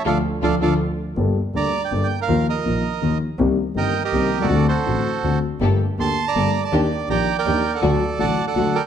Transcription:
<<
  \new Staff \with { instrumentName = "Bandoneon" } { \time 3/4 \key d \minor \tempo 4 = 162 << { <a' d'' f''>8 r8 <a' d'' f''>8 <a' d'' f''>8 r4 | \key g \minor r4 bes''8. g''8 g''8 f''16~ | f''8 ees''2 r8 | r4 g''8. ees''4 d''16~ |
d''8 c''2 r8 | r4 c'''8. bes''4 a''16~ | a''16 r8. bes''8. g''4 fis''16~ | fis''16 r8. a''8. fis''8. g''8 | } \\ { r2. | r4 d''4. r16 bes'16~ | bes'8 bes'2 r8 | r4 <bes' ees''>8. <g' bes'>4 <fis' a'>16~ |
<fis' a'>8 <fis' a'>2 r8 | r4 a''8. d''4 d''16~ | d''4 <d'' g''>8. <bes' d''>4 <a' d''>16~ | <a' d''>4 <d'' fis''>8. <a' d''>8. <bes' d''>8 | } >> }
  \new Staff \with { instrumentName = "String section" } { \time 3/4 \key d \minor <d' f' a'>8 r8 <d' f' a'>8 <d' f' a'>8 r4 | \key g \minor r2. | r2. | r2. |
r2. | <bes g' a'>8 r8 <bes g' a'>8 r8 <bes g' a'>8 r8 | <d' ees' g'>8 r8 <d' ees' g'>8 r8 <d' ees' g'>8 r8 | <a d' fis'>8 r8 <a d' fis'>8 r8 <a d' fis'>8 r8 | }
  \new Staff \with { instrumentName = "Grand piano" } { \clef bass \time 3/4 \key d \minor <d f a>8 r8 <d f a>8 <d f a>8 r4 | \key g \minor <g,, g, g bes d' a'>8 r8 <d, d g bes d' a'>8 r8 <g,, g, g bes d' a'>8 r8 | <ees, ees f bes f'>8 r8 <bes,, bes, ees f bes f'>8 r8 <ees, ees f bes f'>8 r8 | <c, c ees bes c' g'>8 r8 <g,, g, ees bes c' g'>8 r8 <c, c ees bes c' g'>8 r32 b,,32 c,32 cis,32 |
<d, d a c' fis'>8 r8 <a,, a, d a c' fis'>8 r8 <d, d a c' fis'>8 r8 | <g,, g, d a bes g'>8 r8 <d, d a bes g'>8 r8 <g,, g, d a bes g'>8 r8 | <ees, ees bes d' g'>8 r8 <bes,, bes, ees bes d' g'>8 r8 <ees, ees bes d' g'>8 r8 | <d, d fis a fis'>8 r8 <a,, a, d fis a fis'>8 r8 <d, d fis a fis'>8 r8 | }
  \new Staff \with { instrumentName = "Double bass" } { \clef bass \time 3/4 \key d \minor d,8 r8 d,8 d,8 r4 | \key g \minor g,,8 r8 d,8 r8 g,,8 r8 | ees,8 r8 bes,,8 r8 ees,8 r8 | c,8 r8 g,,8 r8 c,8 c,8 |
d,8 r8 a,,8 r8 d,8 r8 | g,,8 r8 d,8 r8 g,,8 r8 | ees,8 r8 bes,,8 r8 ees,8 r8 | d,8 r8 a,,8 r8 d,8 r8 | }
>>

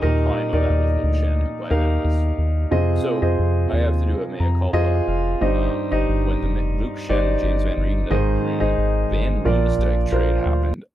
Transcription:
<<
  \new Staff \with { instrumentName = "Grand piano" } { \time 4/4 \key ees \major \tempo 4 = 89 <ees' g' bes' ees''>8. <ees' g' bes' d''>4. r16 <ees' g' bes' f''>4~ <ees' g' bes' f''>16 r16 | <f' aes' c'' ees''>8. <f' aes' c'' ees''>4.~ <f' aes' c'' ees''>16 r8 <f' aes' c'' ees''>8. r16 | <ees' g' c'' ees''>8. <ees' g' c'' ees''>4. r16 <ees' g' c'' d''>4~ <ees' g' c'' d''>16 r16 | <ees' aes' c'' ees''>8. <ees' aes' c'' ees''>4~ <ees' aes' c'' ees''>16 <d' f' bes' d''>8. r16 <d' f' bes' c''>8. r16 | }
  \new Staff \with { instrumentName = "Grand piano" } { \clef bass \time 4/4 \key ees \major bes,4. r2 r8 | c4. r4 bes''8 aes''8 f''8 | <g, g>4. r2 r8 | <aes, ees>4. r8 <bes, f>4. r8 | }
  \new Staff \with { instrumentName = "Analog synth bass" } { \clef bass \time 4/4 \key ees \major ees,8 r16 ees,16 ees,8 d,8. r16 ees,8 ees,8 ees,8 | f,8 r16 f,16 f,8 ees,8. r16 f,8 f,8 f,,8 | g,,8 r16 g,,16 g,,8 f,,8. r16 g,,8 g,,8 g,,8 | aes,,8 r16 aes,,16 aes,,8 g,,8 bes,,8 bes,,8 bes,,8 d,8 | }
>>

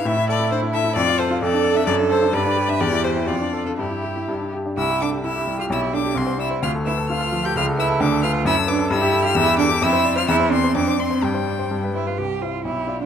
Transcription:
<<
  \new Staff \with { instrumentName = "Violin" } { \time 2/4 \key a \minor \tempo 4 = 130 e''8 d''8 c''8 e''8 | \key c \major d''8 c''8 d''8. e''16 | d''8 c''8 d''8. e''16 | d''8 c''8 d''8. a'16 |
g'4. r8 | e'''8 d'''8 e'''8. f'''16 | e'''8 d'''8 c'''8 e'''8 | f'''8 e'''8 f'''8. g'''16 |
f'''8 e'''8 d'''8 f'''8 | e'''8 d'''8 e'''8. f'''16 | e'''8 d'''8 e'''8. f'''16 | e'''8 c'''8 d'''8 c'''8 |
g''4. r8 | r4 g'4 | }
  \new Staff \with { instrumentName = "Grand piano" } { \time 2/4 \key a \minor a,16 e'16 a'16 e'16 d'16 e'16 a'16 e'16 | \key c \major f,16 f'16 a'16 f'16 f,16 d'16 a'16 d'16 | fis,16 d'16 a'16 d'16 g,16 d'16 g'16 d'16 | e,16 e'16 g'16 e'16 f,16 d'16 a'16 d'16 |
g,16 e'16 g'16 e'16 g,16 d'16 g'16 d'16 | c,16 g'16 a'16 g'16 e'16 g'16 g16 g'16 | b,,16 g'16 a'16 g'16 c,16 c''16 d''16 c''16 | d,16 a'16 b'16 a'16 f'16 a'16 f16 a'16 |
cis,16 a'16 b'16 a'16 d,16 a'16 b'16 a'16 | fis,16 a'16 b'16 a'16 g,16 g'16 a'16 g'16 | e,16 g'16 a'16 g'16 f,16 c''16 d''16 c''16 | e,16 c''16 d''16 c''16 f,16 c''16 d''16 c''16 |
g,16 c''16 d''16 c''16 g,16 b'16 c''16 b'16 | c,8 <e' c''>8 b,,8 <f' d''>8 | }
  \new Staff \with { instrumentName = "Cello" } { \time 2/4 \key a \minor e'2 | \key c \major f'4 a'4 | a'4 b'4 | g'4 f'4 |
e'4. r8 | e'8 d'8 e'8. f'16 | e'8 d'8 c'8 e'8 | f'8 e'8 f'8. g'16 |
f'8 e'8 d'8 f'8 | e'8 d'8 e'8. f'16 | e'8 d'8 e'8. f'16 | e'8 c'8 d'8 c'8 |
g4. e'16 f'16 | g'8 f'8 e'8. d'16 | }
>>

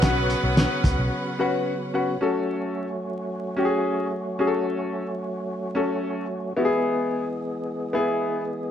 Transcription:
<<
  \new Staff \with { instrumentName = "String section" } { \time 4/4 \key fis \dorian \tempo 4 = 110 <cis' b' fis''>1 | r1 | r1 | r1 | }
  \new Staff \with { instrumentName = "Grand piano" } { \time 4/4 \key fis \dorian <cis' fis' b' fis''>4 r4. <cis' fis' b' fis''>8 r8 <cis' fis' b' fis''>8 | <cis' fis' a'>4 r4. <cis' fis' g' gis'>4 r8 | <cis' fis' gis' a'>4 r4. <cis' fis' a'>4 r8 | <b e' fis' gis'>4 r4. <b e' gis'>4 r8 | }
  \new Staff \with { instrumentName = "Horn section" } { \time 4/4 \key fis \dorian <fis b cis' b'>2.~ <fis b cis' b'>8 r8 | r1 | r1 | r1 | }
  \new Staff \with { instrumentName = "Tonewheel organ" } { \time 4/4 \key fis \dorian <cis fis b fis'>1 | <fis a cis' fis'>1~ | <fis a cis' fis'>1 | <e gis b gis'>1 | }
  \new Staff \with { instrumentName = "Picked electric bass" } { \clef bass \time 4/4 \key fis \dorian b,,8. b,,8 r16 cis,16 b,,16 r2 | r1 | r1 | r1 | }
  \new DrumStaff \with { instrumentName = "Drums" } \drummode { \time 4/4 <hh bd sn>8 hh8 <hh sn>8 <hh bd>8 r4 r4 | r4 r4 r4 r4 | r4 r4 r4 r4 | r4 r4 r4 r4 | }
>>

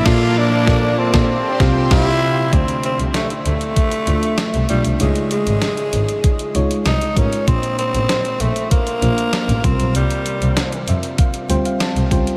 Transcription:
<<
  \new Staff \with { instrumentName = "Analog synth pad" } { \time 4/4 \key d \minor \tempo 4 = 97 <bes a'' d'''>2 <g' g'' c'''>2 | r1 | r1 | r1 |
r1 | }
  \new Staff \with { instrumentName = "FM electric piano" } { \time 4/4 \key d \minor << { r1 | d4. r2 r8 | des4. r2 r8 | bes,4. r2 c8~ |
c4 r8 e''8 f''8 g''16 f''16 a''8 g''8 | } \\ { <bes, bes f' a' d''>8 r8 <bes f' a' d''>8 r16 <bes f' a' d''>8 r16 <c c' f' g' f''>8 <c c' f' g' f''>8 r8 | <a d' f' d''>4.~ <a d' f' d''>16 r8. <a d' f' e''>4 <a d' f' d''>8 | <aes ees' f' des''>4.~ <aes ees' f' des''>16 r8. <aes ees' f' des''>4 <aes ees' f' bes'>8 | <bes d' f' c''>4.~ <bes d' f' c''>16 r8. <bes d' f' c''>4 <g c' f' c''>8~ |
<g c' f' c''>4~ <g c' f' c''>16 r4 r16 <g c' f' c''>4 <g c' f' c''>8 | } >> }
  \new Staff \with { instrumentName = "Tenor saxophone" } { \time 4/4 \key d \minor f'8 d'4 c'4. e'4 | c'8 c'8 a8 a2 g8 | aes8 aes2 r8 ees'8 des'8 | c'8 c'4 a8 bes4. c'8 |
g4. r2 r8 | }
  \new Staff \with { instrumentName = "Overdriven electric guitar" } { \clef bass \time 4/4 \key d \minor <bes, f bes>8 r8 <bes, f bes>8 r16 <bes, f bes>8 r16 <c g c'>8 <c g c'>8 r8 | r1 | r1 | r1 |
r1 | }
  \new Staff \with { instrumentName = "Double bass" } { \clef bass \time 4/4 \key d \minor bes,,8 r8 bes,,8 r16 bes,,8 r16 c,8 c,8 r8 | d,8. c,16 r8 d,8 r8 d,8 r16 c,16 b,,16 c,16 | des,8. aes,,16 r8 aes,,8 r8 des,8 c,8 a,,8 | bes,,8. a,,16 r8 bes,,8 r8 bes,,8 r16 a,,16 c,16 b,,16 |
c,8. c,16 r8 f,8 r8 d,8. c,16 des,8 | }
  \new DrumStaff \with { instrumentName = "Drums" } \drummode { \time 4/4 <cymc bd sn>4 <bd sn>8. <bd sn>16 r8 <bd sn>8 <cymc bd sn>4 | <hh bd>16 hh16 hh16 hh16 <hh sn>16 hh16 hh16 hh16 <hh bd>16 hh16 hh16 hh16 <hh sn>16 hh16 hh16 hh16 | hh16 hh16 hh16 hh16 <hh sn>16 hh16 hh16 hh16 <hh bd>16 hh16 hh16 hh16 <hh sn>16 hh16 <hh bd>16 hh16 | <hh bd>16 hh16 hh16 hh16 <hh sn>16 hh16 hh16 hh16 <hh bd>16 hh16 hh16 hh16 <hh sn>16 hh16 <hh bd>16 hh16 |
hh16 hh16 hh16 hh16 <hh sn>16 hh16 hh16 hh16 <hh bd>16 hh16 hh16 hh16 <hh sn>16 hh16 <hh bd>16 hh16 | }
>>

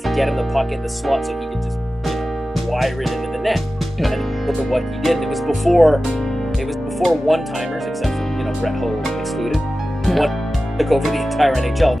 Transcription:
<<
  \new Staff \with { instrumentName = "Grand piano" } { \time 4/4 \key aes \lydian \tempo 4 = 60 << { r1 | r2. r16 <d'' g''>16 <c'' f''>16 <bes' ees''>16~ | <bes' ees''>16 r4 r16 bes''16 aes''16 g''16 g''16 f''8 e''16 d''16 cis''8 | } \\ { <bes ees' g'>4 <bes ees' g'>4 <bes ees' g'>4 <bes ees' g'>4 | <bes c' aes'>4 <bes c' g'>4 <bes c' bes'>4 r4 | <c' ees' g'>4 <c' ees' bes'>4 <a cis' g'>4 <a cis' e'>4 | } >> }
  \new Staff \with { instrumentName = "Grand piano" } { \clef bass \time 4/4 \key aes \lydian bes,4. r2 r8 | aes,4. r2 r8 | g,4. r8 a,4. r8 | }
  \new Staff \with { instrumentName = "Analog synth pad" } { \time 4/4 \key aes \lydian << { r1 | ees'2 d'2 | g'1 | } \\ { r1 | <c aes bes>1 | <ees g c'>2 <e a cis'>2 | } >> }
  \new Staff \with { instrumentName = "Fingered electric bass" } { \clef bass \time 4/4 \key aes \lydian bes,,4. bes,,4 bes,,4 g,,8 | aes,,4. aes,,2~ aes,,8 | g,,4. g,,8 a,,8 a,,4 cis,8 | }
  \new DrumStaff \with { instrumentName = "Drums" } \drummode { \time 4/4 r4 r4 sn8 sn16 sn16 sn8 sn16 sn16 | <hh bd>8 hh8 <hh ss>8 hh8 hh8 <hh bd>8 <hh ss>8 hh8 | <hh bd>8 hh8 <hh ss>8 <hh bd>8 <hh bd>8 <hh bd>8 <hh ss>8 hh16 bd16 | }
>>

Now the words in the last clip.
to get him the puck in the slot so he could just you know wire it into the net. Yeah. And that's sort of what he did. And it was before it was before one timers, except for you know Brett Hull excluded. Yeah. One took over the entire NHL, and